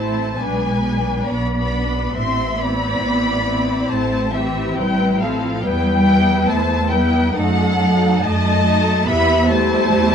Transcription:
Already playing: A1 A3 C4 E4 C5 A5
0.39 B1 G#3 B3 D4 B4 G#5
0.84 B3 D4
1.27 B1 B3 D5 B5
1.71 B3 D4
2.14 A1 C4 E5 C6
2.57 B3 C4 E4 D5 B5
3.01 A1
3.46 C4 E4
3.89 A1 A3 C5 A5
4.33 E3 C4 E4 G4 E5
4.76 A1 G3 B4 G5
5.20 F3 C4 E4 A4 F5
5.62 E2 G3 B3 E4 B4 G5
6.07 B3 E4
6.48 E2 A3 C5 A5
6.91 G3 B3 E4 B4 G5
7.34 F#2 F#3 A3 D#4 A4 F#5
7.79 A3 D#4
8.21 F#2 A3 D#5 A5
8.65 A3 D#4
9.06 E2 G3 B3 E4 E5 B5
9.49 G3 A3 E4 C5 A5
9.93 E2

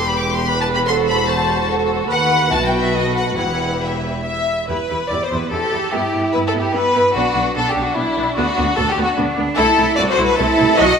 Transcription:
Already playing: E1 E2 G4 B4
0.05 G4 B5
0.18 D6
0.33 C6
0.47 B4 B5
0.61 A5
0.74 B5
0.87 F#4 A4 C5 C6
1.07 B5
1.27 C5 A5
1.68 A4
2.09 D#2 B4 F#5
2.50 B1 B2 E4 F#4 A5
2.65 G5
2.79 E5
2.92 A4 D#5
3.15 F#5
3.36 E1 E2 E4 G4 F#5
3.82 E5
4.24 E5
4.68 E2 E4 G4 B4
4.89 E2 E4 G4
5.10 E2 B3 E4 G4 D5
5.24 C5
5.32 E2 E4 G4
5.37 B4
5.51 E2 E4 G4 A4
5.72 E2 E4 G4
5.91 G2 B3 E4 G4
6.13 G2 B3 E4
6.32 G2 B3 E4 B4
6.46 A4
6.54 G2 B3 E4
6.60 G4
6.73 G2 B3 E4 B4
6.95 G2 B3 E4
7.14 B1 B3 D4 F#4
7.35 B1 B3 D4
7.55 B1 B3 D4 A4
7.69 G4
7.76 B1 B3 D4
7.82 F#4
7.96 B1 B3 D4 E4
8.17 B1 B3 D4
8.36 D2 B3 D4 F#4
8.57 D2 B3 D4
8.77 D2 B3 D4 F#4 A4
8.91 G4
8.97 D2 B3 D4
9.03 F#4
9.17 D2 B3 D4
9.36 D2 B3 D4
9.56 C2 A3 E4 A4
9.77 C2 A3 E4
9.96 C2 A3 E4 F#4 D5
10.11 C5
10.17 C2 A3 E4
10.24 B4
10.37 C2 A3 E4 A4
10.58 C2 A3 E4
10.78 B1 F#3 F#4 D#5

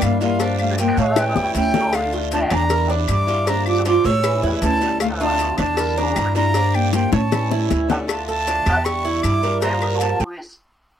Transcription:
Already playing: D4
0.01 G2 D3 G3 A#3 D4 E4 F5, cowbell, short guiro, claves, maracas
0.21 G3 A#3 D4 E4 F4 F5, short guiro, maracas
0.39 D3 F3 A#3 D4 G4, cowbell, long guiro, maracas
0.59 A3 F5, claves, maracas
0.78 F3 A#3 D4 F4 G4 G5, cowbell, short guiro, maracas
0.97 A2 A3 C#5 F5, muted steel-string acoustic guitar stroke, short guiro, maracas
1.16 E3 G3 C#4 E4 G5, cowbell, high bongo, long guiro, claves, maracas
1.36 E2 E4, low bongo, maracas
1.55 D2 E3 G3 C#4 E4 G5, cowbell, short guiro, maracas
1.74 G3 C#4 E4 A4, low bongo, short guiro, maracas
1.93 D3 A3 D4 F4 F5, cowbell, long guiro, claves, maracas
2.12 F4, maracas
2.32 D3 A3 D4 F4 A5, cowbell, short guiro, maracas
2.50 E2 D4 A#5, muted steel-string acoustic guitar stroke, cowbell, short guiro, claves, maracas
2.70 D3 G3 D4 E4 A#4, cowbell, long guiro, maracas
2.89 D4, maracas
3.08 G2 D3 G3 D4 E4 G4 D6, cowbell, short guiro, claves, maracas
3.27 G3 D4 E4 F4, short guiro, maracas
3.47 D3 F3 A#3 D4 G4 A#5, cowbell, long guiro, maracas
3.66 F4 D6, claves, maracas
3.85 F3 A#3 D4 F4 G4 D6, cowbell, short guiro, maracas
4.04 A2 G4 C#5 E6, muted steel-string acoustic guitar stroke, short guiro, maracas
4.23 E3 G3 C#4 E4, cowbell, long guiro, claves, maracas
4.43 E2 E4, maracas
4.62 D2 E3 G3 C#4 E4 A5, cowbell, short guiro, maracas
4.81 G3 C#4 E4 A4, short guiro, maracas
5.00 D3 A3 D4 F4 F5, cowbell, long guiro, claves, maracas
5.20 D4 F4 A5, maracas
5.39 D3 A3 D4 F4, cowbell, short guiro, maracas
5.58 E2 D4 A5, muted steel-string acoustic guitar stroke, cowbell, short guiro, claves, maracas
5.76 D3 G3 D4 E4 A#4, cowbell, long guiro, maracas
5.97 D4 A#5, maracas
6.15 G2 D3 G3 D4 E4, cowbell, short guiro, claves, maracas
6.35 G3 D4 E4 F4 A#5, short guiro, maracas
6.54 D3 F3 A#3 D4 G4, cowbell, long guiro, maracas
6.74 A#3 G5, claves, maracas
6.92 F3 A#3 D4 F4 G4 G5, cowbell, high bongo, short guiro, maracas
7.12 A2 C#4 C#5 A5, muted steel-string acoustic guitar stroke, high bongo, short guiro, maracas
7.32 E3 G3 C#4 E4, cowbell, low bongo, long guiro, claves, maracas
7.51 E4, low bongo, maracas
7.70 D2 E3 G3 C#4 E4, cowbell, low bongo, short guiro, maracas
7.88 G3 C#4 E4 A4, low bongo, short guiro, maracas
8.07 D3 A3 D4 F4 A5, cowbell, long guiro, claves, maracas
8.28 A4 A5, maracas
8.47 D3 A3 D4 F4, cowbell, short guiro, maracas
8.66 E2 G4, muted steel-string acoustic guitar stroke, cowbell, short guiro, claves, maracas
8.85 D3 G3 D4 E4 C#6, cowbell, long guiro, maracas
9.05 E4, maracas
9.22 G2 D3 G3 D4 E4 D6, cowbell, short guiro, claves, maracas
9.43 G3 D4 E4 A#4, short guiro, maracas
9.61 D3 F3 A#3 D4 F4 G4 A#5, cowbell, long guiro, maracas
9.81 A#4, claves, maracas
10.00 F3 A#3 D4 G4 A5, cowbell, short guiro, maracas
10.20 A2 A4 G5, muted steel-string acoustic guitar stroke, short guiro, maracas

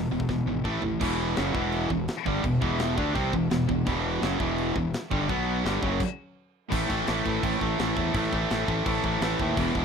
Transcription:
0.12 E1 E2 B2
0.20 kick
0.29 E1 E2 B2, kick, snare
0.46 G#1 E2 B2
0.64 A1 A2 E3 A3, kick
0.82 A1 A2 E3, floor tom
1.01 E1 E2 B2 E3 B3 G4 E5, kick, crash
1.36 F#1 F#2 C#3 F#3, snare, crash
1.54 E1 E2 B2 E3, kick
1.72 crash
1.90 E1 E2 B2, kick
2.08 snare, crash
2.26 G1 G2 D3 G3, kick
2.44 E1 E2 B2, kick, crash
2.62 E1 E2 B2 E3, kick
2.79 snare, crash
2.97 D2 D3 A3 D4, kick
3.14 C2 C3 G3 C4, kick, crash
3.33 E1 E2 B2, kick
3.51 E1 E2 B2, snare, crash
3.68 E1 E2 B2, kick
3.87 E1 E2 B2 E3, kick, crash
4.22 F#1 F#2 C#3 F#3, snare, crash
4.40 E1 E2 B2 E3, kick
4.58 crash
4.76 E1 E2 B2, kick
4.94 snare, crash
5.11 G1 G2 D3 G3, kick
5.29 B1 B2 F#3 B3 B4 F#5, kick, crash
5.64 G1 G2 D3 G3 E4 G5, snare, crash
5.82 F#1 F#2 C#3 F#3 C#4 C#5 F#5, kick
6.00 kick, crash
6.70 A1 A2 E3 A3 E4 C5 E5, kick, crash
6.88 A1 A2 E3 A3, kick, crash
7.07 A1 A2 E3 A3, snare, crash
7.25 A1 A2 E3 A3, kick, crash
7.43 A1 A2 E3 A3, kick, crash
7.61 A1 A2 E3 A3, kick, crash
7.79 A1 A2 E3 A3, snare, crash
7.96 E2 A2 E3 A3, kick, crash
8.14 A1 A2 E3 A3, kick, crash
8.33 A1 A2 E3 A3, kick, crash
8.50 A1 A2 E3 A3, snare, crash
8.68 A1 A2 E3 A3, kick, crash
8.86 A1 A2 E3 A3, kick, crash
9.03 A1 A2 E3 A3, kick, crash
9.21 A1 A2 E3 A3, snare, crash
9.39 D#2 A2 E3 A3, kick, crash
9.57 E1 E2 B2 E3 G3 B4, kick, crash
9.75 E1 E2 B2 E3, kick, crash

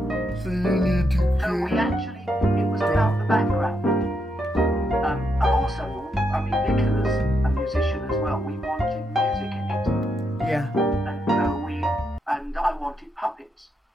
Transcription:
Already playing: A#1 G3 A#3 D4 D#4
0.10 C5 D#5
0.29 A1
0.64 G3 A3 C4 D#4 D5
0.82 C2 D5
1.18 F#4 C5
1.36 D2
1.71 F#3 A#3 C4 D4
1.89 F#2 F#5
2.28 A#4 D5 F5
2.41 G2 G3 A#3 D4 F4
2.80 F4 A#4 D5
2.94 G#2
3.29 G3 A#3 D4 F4
3.33 A#4
3.49 G2 F4 C5
3.84 G3 A#3 D4 G4 A#4
3.88 F4
4.01 F2
4.39 D5
4.55 D#2 G3 A#3 C#4 F4 G4 A#4 D#5
4.73 C#2
4.89 A#1 A#4 C#5 F5
5.08 C2
5.44 A#4 C#5 G5
5.61 A#1
5.97 muted upright bass stroke
6.13 G1 G#5
6.52 C5 D#5 G5
6.67 G#1 G3 A#3 C4 D#4
7.05 G4 C5 D#5
7.20 C2
7.56 C5, muted upright bass stroke
7.73 D#2 G4 D5
7.91 C2
8.09 G#1 D#4 G4 C5
8.27 G2
8.62 D#5, muted upright bass stroke
8.79 A2 C5 F5
9.16 C5 D#5 G5
9.32 G2
9.70 C5 D#5 G#5
9.86 G#2 F#3 A#3 C4 D#4
10.40 A#2 F5
10.74 G3 A#3 D4 G4 G5
10.79 A#4 D5
10.92 G2
11.27 G3 A#3 D4 F4 A#5
11.31 D5 F5
11.44 F2
11.83 D5 F5 A#5
11.98 D2

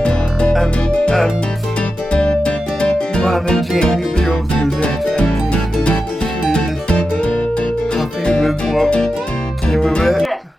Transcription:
0.05 E1 E3 B3 D4 G#4 E5
0.28 D5
0.39 E3 B3 D4 G#4 B4
0.59 B3 D4 G#4
0.73 E3 B3 D4 G#4 D5
0.93 B3 D4 G#4
1.07 A1 D#3 G3 C4 G4 A4
1.30 F5
1.42 D#3 G3 C4 G4 A4 D#5
1.63 C4 G4 A4 C5
1.76 D#3 G3 C4 G4 A4
1.97 C4 G4 A4 D5
2.11 D2 D3 G3 C4 D4 G4
2.45 D3 G3 C4 D4 G4 F5
2.66 C4 D4 G4 D5
2.80 D3 G3 C4 D4 G4 C5
3.00 C4 D4 G4
3.13 F2 F3 A#3 D#4 F4 A#4 D#5
3.47 F2 F3 A#3 D#4 F4 A#4
3.69 D#4 F4 A#4 F5
3.81 D#2 F3 A#3 D#4 F4 A#4 D#5
4.02 D#4 F4 A#4 C5
4.16 D2 D3 A3 C4 F#4 A4
4.50 D3 A3 C4 F#4 A4
4.70 C4 F#4 A4 C#5
4.82 D3 A3 C4 F#4 A4 D5
5.04 C4 F#4 A4 D#5
5.18 A1 E3 G3 C#4 E4 A4 E5
5.39 G5
5.52 E3 G3 C#4 E4 A4 F#5
5.73 C#4 E4 A4 A5
5.86 E3 G3 C#4 E4 A4 G5
6.07 C#4 E4 A4 E5
6.20 D2 D3 A3 C4 F#4 A4 F#5
6.42 G5
6.54 D3 A3 C4 F#4 A4 F#5
6.68 D#5
6.75 C4 F#4 A4 D5
6.88 F2 F3 C4 D#4 A4 D#5
7.09 C4 D#4 A4 A#4
7.23 A#1 D3 F3 A#3 D4 A4
7.57 D3 F3 A#3 D4 A4
7.77 A#3 D4 A4
7.91 D3 F3 A#3 D4 A4 C5
8.11 A#3 D4 A4 D5
8.24 G1 D3 F3 A#3 D4 G4 F5
8.58 D3 F3 A#3 D4 G4 D5
8.79 A#3 D4 G4
8.92 D3 F3 A#3 D4 G4 A#4
9.13 A#3 D4 G4 C5
9.27 C2 C3 G3 A#3 E4 G4
9.62 D2 C3 G3 A#3 E4 G4
9.71 A#4
9.82 A#3 E4 G4
9.95 E2 C3 G3 A#3 E4 G4
10.00 D5
10.16 A#3 E4 G4 E5

